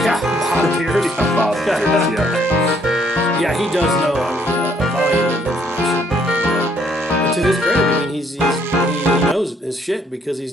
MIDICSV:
0, 0, Header, 1, 6, 480
1, 0, Start_track
1, 0, Key_signature, -4, "minor"
1, 0, Tempo, 327511
1, 324, Time_signature, 4, 2, 24, 8
1, 13652, End_track
2, 0, Start_track
2, 0, Title_t, "Accordion"
2, 0, Program_c, 0, 21
2, 12318, Note_on_c, 0, 70, 91
2, 12553, Note_on_c, 0, 68, 90
2, 12567, Note_off_c, 0, 70, 0
2, 12785, Note_on_c, 0, 72, 101
2, 12805, Note_off_c, 0, 68, 0
2, 13264, Note_off_c, 0, 72, 0
2, 13286, Note_on_c, 0, 72, 88
2, 13652, Note_off_c, 0, 72, 0
2, 13652, End_track
3, 0, Start_track
3, 0, Title_t, "Alto saxophone"
3, 0, Program_c, 1, 65
3, 122, Note_on_c, 1, 68, 87
3, 221, Note_off_c, 1, 68, 0
3, 348, Note_on_c, 1, 68, 109
3, 1006, Note_off_c, 1, 68, 0
3, 1083, Note_on_c, 1, 65, 85
3, 1964, Note_off_c, 1, 65, 0
3, 2707, Note_on_c, 1, 67, 91
3, 3186, Note_on_c, 1, 70, 96
3, 3208, Note_off_c, 1, 67, 0
3, 3426, Note_off_c, 1, 70, 0
3, 3435, Note_on_c, 1, 72, 104
3, 3884, Note_off_c, 1, 72, 0
3, 3918, Note_on_c, 1, 70, 83
3, 4027, Note_off_c, 1, 70, 0
3, 4156, Note_on_c, 1, 70, 108
3, 4828, Note_off_c, 1, 70, 0
3, 4898, Note_on_c, 1, 68, 85
3, 5791, Note_off_c, 1, 68, 0
3, 6567, Note_on_c, 1, 68, 82
3, 7010, Note_off_c, 1, 68, 0
3, 7049, Note_on_c, 1, 70, 88
3, 7155, Note_off_c, 1, 70, 0
3, 7288, Note_on_c, 1, 72, 111
3, 7731, Note_off_c, 1, 72, 0
3, 7763, Note_on_c, 1, 70, 76
3, 7985, Note_off_c, 1, 70, 0
3, 8488, Note_on_c, 1, 65, 87
3, 8931, Note_off_c, 1, 65, 0
3, 8959, Note_on_c, 1, 68, 94
3, 9067, Note_off_c, 1, 68, 0
3, 9191, Note_on_c, 1, 70, 113
3, 9688, Note_on_c, 1, 68, 89
3, 9710, Note_off_c, 1, 70, 0
3, 9924, Note_off_c, 1, 68, 0
3, 10420, Note_on_c, 1, 63, 95
3, 10857, Note_off_c, 1, 63, 0
3, 10891, Note_on_c, 1, 67, 96
3, 10996, Note_off_c, 1, 67, 0
3, 11159, Note_on_c, 1, 70, 113
3, 11811, Note_off_c, 1, 70, 0
3, 12324, Note_on_c, 1, 68, 97
3, 12438, Note_off_c, 1, 68, 0
3, 12800, Note_on_c, 1, 68, 89
3, 12916, Note_off_c, 1, 68, 0
3, 13287, Note_on_c, 1, 68, 89
3, 13401, Note_off_c, 1, 68, 0
3, 13528, Note_on_c, 1, 68, 87
3, 13642, Note_off_c, 1, 68, 0
3, 13652, End_track
4, 0, Start_track
4, 0, Title_t, "Transistor combo organ"
4, 0, Program_c, 2, 18
4, 0, Note_on_c, 2, 60, 73
4, 0, Note_on_c, 2, 65, 63
4, 0, Note_on_c, 2, 68, 79
4, 180, Note_off_c, 2, 60, 0
4, 183, Note_off_c, 2, 65, 0
4, 187, Note_off_c, 2, 68, 0
4, 805, Note_on_c, 2, 60, 79
4, 813, Note_on_c, 2, 65, 72
4, 814, Note_on_c, 2, 68, 89
4, 1140, Note_off_c, 2, 60, 0
4, 1144, Note_off_c, 2, 65, 0
4, 1144, Note_off_c, 2, 68, 0
4, 1749, Note_on_c, 2, 60, 88
4, 1755, Note_on_c, 2, 65, 80
4, 1758, Note_on_c, 2, 68, 89
4, 2092, Note_off_c, 2, 60, 0
4, 2095, Note_off_c, 2, 65, 0
4, 2096, Note_off_c, 2, 68, 0
4, 2710, Note_on_c, 2, 63, 78
4, 2715, Note_on_c, 2, 67, 70
4, 2718, Note_on_c, 2, 70, 83
4, 3052, Note_off_c, 2, 63, 0
4, 3054, Note_off_c, 2, 67, 0
4, 3055, Note_off_c, 2, 70, 0
4, 3665, Note_on_c, 2, 63, 76
4, 3673, Note_on_c, 2, 67, 65
4, 3683, Note_on_c, 2, 70, 80
4, 4009, Note_off_c, 2, 63, 0
4, 4013, Note_off_c, 2, 67, 0
4, 4018, Note_off_c, 2, 70, 0
4, 4634, Note_on_c, 2, 61, 79
4, 4636, Note_on_c, 2, 65, 71
4, 4643, Note_on_c, 2, 70, 88
4, 4973, Note_off_c, 2, 61, 0
4, 4974, Note_off_c, 2, 65, 0
4, 4978, Note_off_c, 2, 70, 0
4, 5588, Note_on_c, 2, 65, 75
4, 5591, Note_on_c, 2, 61, 85
4, 5600, Note_on_c, 2, 70, 90
4, 5930, Note_off_c, 2, 65, 0
4, 5932, Note_off_c, 2, 61, 0
4, 5936, Note_off_c, 2, 70, 0
4, 6543, Note_on_c, 2, 60, 76
4, 6547, Note_on_c, 2, 65, 74
4, 6554, Note_on_c, 2, 68, 88
4, 6888, Note_off_c, 2, 60, 0
4, 6890, Note_off_c, 2, 65, 0
4, 6893, Note_off_c, 2, 68, 0
4, 7497, Note_on_c, 2, 60, 69
4, 7504, Note_on_c, 2, 65, 66
4, 7509, Note_on_c, 2, 68, 75
4, 7844, Note_off_c, 2, 60, 0
4, 7848, Note_off_c, 2, 65, 0
4, 7850, Note_off_c, 2, 68, 0
4, 8456, Note_on_c, 2, 60, 79
4, 8467, Note_on_c, 2, 65, 73
4, 8475, Note_on_c, 2, 68, 84
4, 8804, Note_off_c, 2, 60, 0
4, 8809, Note_off_c, 2, 65, 0
4, 8813, Note_off_c, 2, 68, 0
4, 9426, Note_on_c, 2, 60, 68
4, 9438, Note_on_c, 2, 65, 67
4, 9443, Note_on_c, 2, 68, 79
4, 9769, Note_off_c, 2, 60, 0
4, 9775, Note_off_c, 2, 65, 0
4, 9777, Note_off_c, 2, 68, 0
4, 10400, Note_on_c, 2, 58, 80
4, 10403, Note_on_c, 2, 63, 71
4, 10411, Note_on_c, 2, 67, 89
4, 10736, Note_off_c, 2, 58, 0
4, 10738, Note_off_c, 2, 63, 0
4, 10742, Note_off_c, 2, 67, 0
4, 11352, Note_on_c, 2, 58, 69
4, 11354, Note_on_c, 2, 63, 68
4, 11362, Note_on_c, 2, 67, 75
4, 11693, Note_off_c, 2, 58, 0
4, 11694, Note_off_c, 2, 63, 0
4, 11697, Note_off_c, 2, 67, 0
4, 12322, Note_on_c, 2, 65, 102
4, 12326, Note_on_c, 2, 68, 101
4, 12328, Note_on_c, 2, 60, 107
4, 12475, Note_off_c, 2, 65, 0
4, 12478, Note_off_c, 2, 68, 0
4, 12479, Note_off_c, 2, 60, 0
4, 12799, Note_on_c, 2, 60, 89
4, 12800, Note_on_c, 2, 68, 93
4, 12801, Note_on_c, 2, 65, 90
4, 12954, Note_off_c, 2, 60, 0
4, 12954, Note_off_c, 2, 68, 0
4, 12955, Note_off_c, 2, 65, 0
4, 13273, Note_on_c, 2, 68, 97
4, 13274, Note_on_c, 2, 60, 93
4, 13278, Note_on_c, 2, 65, 94
4, 13430, Note_off_c, 2, 68, 0
4, 13431, Note_off_c, 2, 60, 0
4, 13434, Note_off_c, 2, 65, 0
4, 13510, Note_on_c, 2, 60, 87
4, 13512, Note_on_c, 2, 65, 91
4, 13512, Note_on_c, 2, 68, 98
4, 13652, Note_off_c, 2, 60, 0
4, 13652, Note_off_c, 2, 65, 0
4, 13652, Note_off_c, 2, 68, 0
4, 13652, End_track
5, 0, Start_track
5, 0, Title_t, "Baritone saxophone"
5, 0, Program_c, 3, 67
5, 0, Note_on_c, 3, 44, 89
5, 221, Note_off_c, 3, 44, 0
5, 322, Note_on_c, 3, 41, 98
5, 1090, Note_off_c, 3, 41, 0
5, 1277, Note_on_c, 3, 48, 83
5, 1663, Note_off_c, 3, 48, 0
5, 1766, Note_on_c, 3, 44, 85
5, 2148, Note_off_c, 3, 44, 0
5, 2241, Note_on_c, 3, 39, 96
5, 3009, Note_off_c, 3, 39, 0
5, 3192, Note_on_c, 3, 46, 91
5, 3580, Note_off_c, 3, 46, 0
5, 3677, Note_on_c, 3, 43, 83
5, 4063, Note_off_c, 3, 43, 0
5, 4154, Note_on_c, 3, 46, 98
5, 4924, Note_off_c, 3, 46, 0
5, 5121, Note_on_c, 3, 41, 80
5, 5505, Note_off_c, 3, 41, 0
5, 5604, Note_on_c, 3, 49, 91
5, 5986, Note_off_c, 3, 49, 0
5, 6082, Note_on_c, 3, 41, 99
5, 6533, Note_off_c, 3, 41, 0
5, 7035, Note_on_c, 3, 48, 86
5, 7421, Note_off_c, 3, 48, 0
5, 7522, Note_on_c, 3, 44, 88
5, 7905, Note_off_c, 3, 44, 0
5, 7992, Note_on_c, 3, 41, 100
5, 8763, Note_off_c, 3, 41, 0
5, 8942, Note_on_c, 3, 48, 84
5, 9333, Note_off_c, 3, 48, 0
5, 9433, Note_on_c, 3, 44, 91
5, 9820, Note_off_c, 3, 44, 0
5, 9916, Note_on_c, 3, 39, 100
5, 10686, Note_off_c, 3, 39, 0
5, 10872, Note_on_c, 3, 46, 92
5, 11260, Note_off_c, 3, 46, 0
5, 11345, Note_on_c, 3, 43, 91
5, 11736, Note_off_c, 3, 43, 0
5, 12308, Note_on_c, 3, 41, 93
5, 12493, Note_off_c, 3, 41, 0
5, 12799, Note_on_c, 3, 41, 90
5, 12979, Note_off_c, 3, 41, 0
5, 13274, Note_on_c, 3, 41, 90
5, 13457, Note_off_c, 3, 41, 0
5, 13534, Note_on_c, 3, 41, 94
5, 13652, Note_off_c, 3, 41, 0
5, 13652, End_track
6, 0, Start_track
6, 0, Title_t, "Drums"
6, 76, Note_on_c, 9, 73, 68
6, 222, Note_off_c, 9, 73, 0
6, 322, Note_on_c, 9, 56, 96
6, 322, Note_on_c, 9, 74, 64
6, 331, Note_on_c, 9, 64, 69
6, 469, Note_off_c, 9, 56, 0
6, 469, Note_off_c, 9, 74, 0
6, 478, Note_off_c, 9, 64, 0
6, 799, Note_on_c, 9, 73, 70
6, 804, Note_on_c, 9, 63, 79
6, 945, Note_off_c, 9, 73, 0
6, 950, Note_off_c, 9, 63, 0
6, 1038, Note_on_c, 9, 73, 70
6, 1185, Note_off_c, 9, 73, 0
6, 1281, Note_on_c, 9, 74, 69
6, 1282, Note_on_c, 9, 56, 76
6, 1287, Note_on_c, 9, 64, 84
6, 1427, Note_off_c, 9, 74, 0
6, 1428, Note_off_c, 9, 56, 0
6, 1433, Note_off_c, 9, 64, 0
6, 1758, Note_on_c, 9, 66, 71
6, 1758, Note_on_c, 9, 73, 69
6, 1770, Note_on_c, 9, 63, 87
6, 1770, Note_on_c, 9, 64, 76
6, 1905, Note_off_c, 9, 66, 0
6, 1905, Note_off_c, 9, 73, 0
6, 1917, Note_off_c, 9, 63, 0
6, 1917, Note_off_c, 9, 64, 0
6, 1999, Note_on_c, 9, 73, 70
6, 2145, Note_off_c, 9, 73, 0
6, 2228, Note_on_c, 9, 74, 63
6, 2236, Note_on_c, 9, 56, 101
6, 2374, Note_off_c, 9, 74, 0
6, 2383, Note_off_c, 9, 56, 0
6, 2715, Note_on_c, 9, 73, 70
6, 2729, Note_on_c, 9, 63, 83
6, 2861, Note_off_c, 9, 73, 0
6, 2876, Note_off_c, 9, 63, 0
6, 2942, Note_on_c, 9, 73, 68
6, 3088, Note_off_c, 9, 73, 0
6, 3188, Note_on_c, 9, 74, 70
6, 3200, Note_on_c, 9, 56, 77
6, 3205, Note_on_c, 9, 63, 76
6, 3205, Note_on_c, 9, 64, 83
6, 3334, Note_off_c, 9, 74, 0
6, 3347, Note_off_c, 9, 56, 0
6, 3351, Note_off_c, 9, 63, 0
6, 3351, Note_off_c, 9, 64, 0
6, 3675, Note_on_c, 9, 73, 67
6, 3683, Note_on_c, 9, 63, 82
6, 3683, Note_on_c, 9, 64, 71
6, 3822, Note_off_c, 9, 73, 0
6, 3830, Note_off_c, 9, 63, 0
6, 3830, Note_off_c, 9, 64, 0
6, 3912, Note_on_c, 9, 73, 70
6, 4059, Note_off_c, 9, 73, 0
6, 4154, Note_on_c, 9, 74, 68
6, 4157, Note_on_c, 9, 64, 67
6, 4162, Note_on_c, 9, 56, 102
6, 4301, Note_off_c, 9, 74, 0
6, 4303, Note_off_c, 9, 64, 0
6, 4309, Note_off_c, 9, 56, 0
6, 4633, Note_on_c, 9, 63, 82
6, 4637, Note_on_c, 9, 73, 68
6, 4780, Note_off_c, 9, 63, 0
6, 4784, Note_off_c, 9, 73, 0
6, 4884, Note_on_c, 9, 73, 68
6, 5031, Note_off_c, 9, 73, 0
6, 5108, Note_on_c, 9, 64, 85
6, 5115, Note_on_c, 9, 56, 81
6, 5122, Note_on_c, 9, 74, 69
6, 5255, Note_off_c, 9, 64, 0
6, 5261, Note_off_c, 9, 56, 0
6, 5268, Note_off_c, 9, 74, 0
6, 5593, Note_on_c, 9, 63, 83
6, 5593, Note_on_c, 9, 64, 73
6, 5593, Note_on_c, 9, 73, 62
6, 5604, Note_on_c, 9, 66, 70
6, 5739, Note_off_c, 9, 63, 0
6, 5739, Note_off_c, 9, 64, 0
6, 5739, Note_off_c, 9, 73, 0
6, 5750, Note_off_c, 9, 66, 0
6, 5832, Note_on_c, 9, 73, 70
6, 5978, Note_off_c, 9, 73, 0
6, 6077, Note_on_c, 9, 64, 69
6, 6084, Note_on_c, 9, 74, 62
6, 6086, Note_on_c, 9, 56, 97
6, 6224, Note_off_c, 9, 64, 0
6, 6231, Note_off_c, 9, 74, 0
6, 6232, Note_off_c, 9, 56, 0
6, 6550, Note_on_c, 9, 73, 69
6, 6554, Note_on_c, 9, 63, 78
6, 6696, Note_off_c, 9, 73, 0
6, 6701, Note_off_c, 9, 63, 0
6, 6803, Note_on_c, 9, 73, 72
6, 6950, Note_off_c, 9, 73, 0
6, 7032, Note_on_c, 9, 74, 71
6, 7033, Note_on_c, 9, 63, 73
6, 7033, Note_on_c, 9, 64, 83
6, 7037, Note_on_c, 9, 56, 76
6, 7178, Note_off_c, 9, 74, 0
6, 7179, Note_off_c, 9, 63, 0
6, 7179, Note_off_c, 9, 64, 0
6, 7183, Note_off_c, 9, 56, 0
6, 7512, Note_on_c, 9, 73, 68
6, 7517, Note_on_c, 9, 66, 71
6, 7520, Note_on_c, 9, 63, 86
6, 7658, Note_off_c, 9, 73, 0
6, 7664, Note_off_c, 9, 66, 0
6, 7667, Note_off_c, 9, 63, 0
6, 7749, Note_on_c, 9, 73, 72
6, 7896, Note_off_c, 9, 73, 0
6, 7991, Note_on_c, 9, 74, 65
6, 8001, Note_on_c, 9, 56, 103
6, 8006, Note_on_c, 9, 64, 73
6, 8137, Note_off_c, 9, 74, 0
6, 8148, Note_off_c, 9, 56, 0
6, 8153, Note_off_c, 9, 64, 0
6, 8470, Note_on_c, 9, 73, 69
6, 8473, Note_on_c, 9, 63, 78
6, 8617, Note_off_c, 9, 73, 0
6, 8620, Note_off_c, 9, 63, 0
6, 8699, Note_on_c, 9, 73, 68
6, 8845, Note_off_c, 9, 73, 0
6, 8942, Note_on_c, 9, 74, 73
6, 8954, Note_on_c, 9, 56, 74
6, 8962, Note_on_c, 9, 63, 76
6, 8962, Note_on_c, 9, 64, 88
6, 9089, Note_off_c, 9, 74, 0
6, 9101, Note_off_c, 9, 56, 0
6, 9109, Note_off_c, 9, 63, 0
6, 9109, Note_off_c, 9, 64, 0
6, 9428, Note_on_c, 9, 73, 68
6, 9443, Note_on_c, 9, 66, 76
6, 9445, Note_on_c, 9, 63, 87
6, 9574, Note_off_c, 9, 73, 0
6, 9590, Note_off_c, 9, 66, 0
6, 9591, Note_off_c, 9, 63, 0
6, 9672, Note_on_c, 9, 73, 67
6, 9818, Note_off_c, 9, 73, 0
6, 9912, Note_on_c, 9, 74, 69
6, 9919, Note_on_c, 9, 56, 97
6, 10059, Note_off_c, 9, 74, 0
6, 10065, Note_off_c, 9, 56, 0
6, 10401, Note_on_c, 9, 73, 71
6, 10414, Note_on_c, 9, 63, 82
6, 10547, Note_off_c, 9, 73, 0
6, 10561, Note_off_c, 9, 63, 0
6, 10634, Note_on_c, 9, 73, 68
6, 10781, Note_off_c, 9, 73, 0
6, 10871, Note_on_c, 9, 74, 70
6, 10884, Note_on_c, 9, 56, 78
6, 10887, Note_on_c, 9, 63, 77
6, 10887, Note_on_c, 9, 64, 89
6, 11017, Note_off_c, 9, 74, 0
6, 11031, Note_off_c, 9, 56, 0
6, 11034, Note_off_c, 9, 63, 0
6, 11034, Note_off_c, 9, 64, 0
6, 11352, Note_on_c, 9, 66, 72
6, 11360, Note_on_c, 9, 73, 66
6, 11365, Note_on_c, 9, 63, 82
6, 11365, Note_on_c, 9, 64, 73
6, 11499, Note_off_c, 9, 66, 0
6, 11507, Note_off_c, 9, 73, 0
6, 11511, Note_off_c, 9, 63, 0
6, 11511, Note_off_c, 9, 64, 0
6, 11602, Note_on_c, 9, 73, 72
6, 11748, Note_off_c, 9, 73, 0
6, 12303, Note_on_c, 9, 63, 89
6, 12315, Note_on_c, 9, 74, 99
6, 12322, Note_on_c, 9, 65, 96
6, 12450, Note_off_c, 9, 63, 0
6, 12461, Note_off_c, 9, 74, 0
6, 12469, Note_off_c, 9, 65, 0
6, 12785, Note_on_c, 9, 63, 98
6, 12793, Note_on_c, 9, 74, 96
6, 12794, Note_on_c, 9, 65, 92
6, 12932, Note_off_c, 9, 63, 0
6, 12940, Note_off_c, 9, 65, 0
6, 12940, Note_off_c, 9, 74, 0
6, 13273, Note_on_c, 9, 63, 105
6, 13275, Note_on_c, 9, 65, 103
6, 13280, Note_on_c, 9, 74, 101
6, 13420, Note_off_c, 9, 63, 0
6, 13422, Note_off_c, 9, 65, 0
6, 13426, Note_off_c, 9, 74, 0
6, 13509, Note_on_c, 9, 63, 96
6, 13511, Note_on_c, 9, 74, 91
6, 13515, Note_on_c, 9, 65, 95
6, 13652, Note_off_c, 9, 63, 0
6, 13652, Note_off_c, 9, 65, 0
6, 13652, Note_off_c, 9, 74, 0
6, 13652, End_track
0, 0, End_of_file